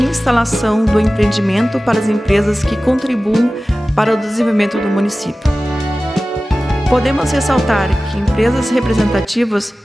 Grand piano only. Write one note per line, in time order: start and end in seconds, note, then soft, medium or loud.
0.00 0.86 B3 medium
0.00 0.86 C#4 medium
0.00 2.24 G#4 medium
0.00 0.33 B4 medium
0.87 1.19 G#3 soft
0.87 1.19 B3 soft
0.87 1.19 C#4 medium
0.87 1.07 C#5 medium
1.06 1.23 E5 medium
1.23 1.59 C#5 loud
1.59 2.31 E5 loud
2.29 2.65 D5 medium
2.64 5.42 F3 medium
2.64 5.42 B3 medium
2.64 5.42 E4 medium
2.64 2.82 C#5 medium
2.83 3.16 B4 medium
4.05 4.41 E5 loud
4.40 4.58 D5 medium
4.60 4.76 C#5 medium
4.76 5.08 B4 medium
6.51 7.53 F#3 medium
6.51 7.53 C#4 medium
6.51 7.53 E4 medium
6.51 6.71 A5 loud
6.69 6.87 G#5 medium
6.86 7.59 F#5 loud
7.57 8.24 F3 medium
7.57 8.24 C4 medium
7.57 8.25 E4 medium
7.57 8.08 D5 medium
8.27 9.25 G#3 medium
8.27 9.25 B3 medium
8.27 9.25 E4 medium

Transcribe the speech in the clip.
instalação do empreendimento para as empresas que contribuam para o desenvolvimento do município. Podemos ressaltar que empresas representativas